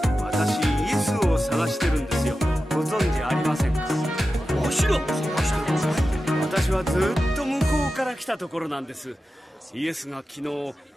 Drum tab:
CC |----------------|----------------|----------------|---x------------|
HH |x-o-x-o-x-o-x-o-|x-x-x-x-x-x-x-x-|x-x-x-x-x-x-x-x-|----------------|
SH |xxxxxxxxxxxxxxxx|xxxxxxxxxxxxxxxx|xxxxxxxxxxxxxxxx|----------------|
CP |----x-------x---|----x-------x---|----x-------x---|----------------|
SD |----------------|----------------|----------------|o---------------|
BD |o---o---o---o---|o---o---o---o---|o---o---o---o---|o--o------------|